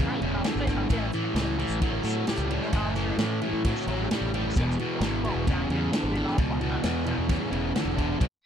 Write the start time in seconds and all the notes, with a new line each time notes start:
0.00 E2 C#3
0.21 E1 E2 C#3, ride
0.44 E2 D3, snare, ride
0.55 G#1
0.67 E2 D3, kick, ride
0.89 A1 A2 E3, kick, ride
1.13 A2 E3, ride
1.34 C#2 A2 E3, snare, ride
1.58 A2 E3, ride
1.69 A1
1.81 A2 F#3, kick, ride
2.04 A2 F#3, ride
2.27 A2 G3, snare, ride
2.38 C#2
2.50 A2 G3, ride
2.62 snare
2.72 F#1 A2 E3, kick, ride
2.96 A2 E3, ride
3.18 A2 E3, snare, ride
3.41 A2 E3, ride
3.53 A2
3.65 A2 F#3, kick, ride
3.87 A1 A2 F#3, ride
4.11 A2 G3, snare, ride
4.21 A1
4.34 A2 G3, ride
4.56 E1 E2 B2, kick, ride
4.79 E2 B2, ride
5.00 G#1 E2 B2, snare, ride
5.25 E2 B2, ride
5.35 E1
5.47 E2 C#3, kick, ride
5.69 E2 C#3, ride
5.93 E2 D3, snare, ride
6.03 G#1
6.15 E2 D3, ride
6.27 snare
6.38 C#2 E2 B2, kick, ride
6.61 E2 B2, ride
6.83 E2 B2, snare, ride
7.06 E2 B2, ride
7.18 E2
7.29 E2 C#3, kick, ride
7.51 E1 E2 C#3, ride
7.75 E2 D3, snare, ride
7.85 E1
7.97 E2 D3, kick, ride
8.20 B1 B2 F#3, kick, ride